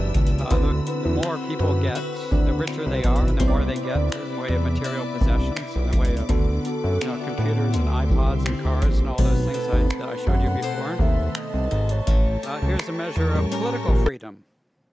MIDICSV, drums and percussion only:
0, 0, Header, 1, 2, 480
1, 0, Start_track
1, 0, Tempo, 722892
1, 336, Time_signature, 4, 2, 24, 8
1, 9354, End_track
2, 0, Start_track
2, 0, Title_t, "Drums"
2, 96, Note_on_c, 9, 36, 97
2, 96, Note_on_c, 9, 42, 71
2, 162, Note_off_c, 9, 36, 0
2, 162, Note_off_c, 9, 42, 0
2, 177, Note_on_c, 9, 42, 57
2, 243, Note_off_c, 9, 42, 0
2, 256, Note_on_c, 9, 42, 41
2, 322, Note_off_c, 9, 42, 0
2, 336, Note_on_c, 9, 36, 103
2, 336, Note_on_c, 9, 42, 63
2, 402, Note_off_c, 9, 36, 0
2, 402, Note_off_c, 9, 42, 0
2, 576, Note_on_c, 9, 42, 63
2, 642, Note_off_c, 9, 42, 0
2, 816, Note_on_c, 9, 42, 67
2, 818, Note_on_c, 9, 26, 107
2, 882, Note_off_c, 9, 42, 0
2, 884, Note_off_c, 9, 26, 0
2, 1297, Note_on_c, 9, 42, 81
2, 1363, Note_off_c, 9, 42, 0
2, 1536, Note_on_c, 9, 36, 97
2, 1602, Note_off_c, 9, 36, 0
2, 1775, Note_on_c, 9, 42, 64
2, 1776, Note_on_c, 9, 26, 109
2, 1841, Note_off_c, 9, 42, 0
2, 1843, Note_off_c, 9, 26, 0
2, 2016, Note_on_c, 9, 36, 91
2, 2017, Note_on_c, 9, 42, 71
2, 2083, Note_off_c, 9, 36, 0
2, 2083, Note_off_c, 9, 42, 0
2, 2097, Note_on_c, 9, 42, 58
2, 2136, Note_on_c, 9, 36, 82
2, 2163, Note_off_c, 9, 42, 0
2, 2177, Note_on_c, 9, 42, 40
2, 2203, Note_off_c, 9, 36, 0
2, 2244, Note_off_c, 9, 42, 0
2, 2256, Note_on_c, 9, 36, 99
2, 2257, Note_on_c, 9, 42, 63
2, 2323, Note_off_c, 9, 36, 0
2, 2323, Note_off_c, 9, 42, 0
2, 2496, Note_on_c, 9, 42, 63
2, 2562, Note_off_c, 9, 42, 0
2, 2735, Note_on_c, 9, 42, 70
2, 2737, Note_on_c, 9, 26, 106
2, 2801, Note_off_c, 9, 42, 0
2, 2804, Note_off_c, 9, 26, 0
2, 3216, Note_on_c, 9, 42, 78
2, 3282, Note_off_c, 9, 42, 0
2, 3456, Note_on_c, 9, 36, 91
2, 3523, Note_off_c, 9, 36, 0
2, 3694, Note_on_c, 9, 42, 64
2, 3696, Note_on_c, 9, 26, 108
2, 3761, Note_off_c, 9, 42, 0
2, 3762, Note_off_c, 9, 26, 0
2, 3935, Note_on_c, 9, 42, 67
2, 3936, Note_on_c, 9, 36, 94
2, 4002, Note_off_c, 9, 36, 0
2, 4002, Note_off_c, 9, 42, 0
2, 4016, Note_on_c, 9, 42, 54
2, 4082, Note_off_c, 9, 42, 0
2, 4096, Note_on_c, 9, 42, 42
2, 4162, Note_off_c, 9, 42, 0
2, 4175, Note_on_c, 9, 42, 60
2, 4176, Note_on_c, 9, 36, 101
2, 4242, Note_off_c, 9, 36, 0
2, 4242, Note_off_c, 9, 42, 0
2, 4415, Note_on_c, 9, 42, 65
2, 4481, Note_off_c, 9, 42, 0
2, 4656, Note_on_c, 9, 42, 67
2, 4658, Note_on_c, 9, 26, 106
2, 4722, Note_off_c, 9, 42, 0
2, 4724, Note_off_c, 9, 26, 0
2, 5137, Note_on_c, 9, 42, 75
2, 5204, Note_off_c, 9, 42, 0
2, 5376, Note_on_c, 9, 36, 93
2, 5443, Note_off_c, 9, 36, 0
2, 5615, Note_on_c, 9, 42, 61
2, 5617, Note_on_c, 9, 26, 118
2, 5682, Note_off_c, 9, 42, 0
2, 5683, Note_off_c, 9, 26, 0
2, 5856, Note_on_c, 9, 36, 95
2, 5856, Note_on_c, 9, 42, 66
2, 5922, Note_off_c, 9, 36, 0
2, 5922, Note_off_c, 9, 42, 0
2, 6095, Note_on_c, 9, 42, 62
2, 6095, Note_on_c, 9, 49, 91
2, 6096, Note_on_c, 9, 36, 104
2, 6162, Note_off_c, 9, 36, 0
2, 6162, Note_off_c, 9, 42, 0
2, 6162, Note_off_c, 9, 49, 0
2, 6335, Note_on_c, 9, 42, 67
2, 6401, Note_off_c, 9, 42, 0
2, 6456, Note_on_c, 9, 36, 83
2, 6522, Note_off_c, 9, 36, 0
2, 6576, Note_on_c, 9, 42, 69
2, 6578, Note_on_c, 9, 26, 114
2, 6642, Note_off_c, 9, 42, 0
2, 6644, Note_off_c, 9, 26, 0
2, 6816, Note_on_c, 9, 36, 85
2, 6882, Note_off_c, 9, 36, 0
2, 7055, Note_on_c, 9, 42, 80
2, 7122, Note_off_c, 9, 42, 0
2, 7296, Note_on_c, 9, 36, 88
2, 7362, Note_off_c, 9, 36, 0
2, 7535, Note_on_c, 9, 42, 70
2, 7536, Note_on_c, 9, 26, 116
2, 7601, Note_off_c, 9, 42, 0
2, 7603, Note_off_c, 9, 26, 0
2, 7776, Note_on_c, 9, 42, 40
2, 7842, Note_off_c, 9, 42, 0
2, 7896, Note_on_c, 9, 42, 71
2, 7962, Note_off_c, 9, 42, 0
2, 8015, Note_on_c, 9, 36, 98
2, 8015, Note_on_c, 9, 42, 67
2, 8081, Note_off_c, 9, 42, 0
2, 8082, Note_off_c, 9, 36, 0
2, 8255, Note_on_c, 9, 42, 69
2, 8322, Note_off_c, 9, 42, 0
2, 8494, Note_on_c, 9, 42, 70
2, 8496, Note_on_c, 9, 26, 107
2, 8560, Note_off_c, 9, 42, 0
2, 8562, Note_off_c, 9, 26, 0
2, 8975, Note_on_c, 9, 42, 78
2, 9042, Note_off_c, 9, 42, 0
2, 9215, Note_on_c, 9, 36, 97
2, 9282, Note_off_c, 9, 36, 0
2, 9354, End_track
0, 0, End_of_file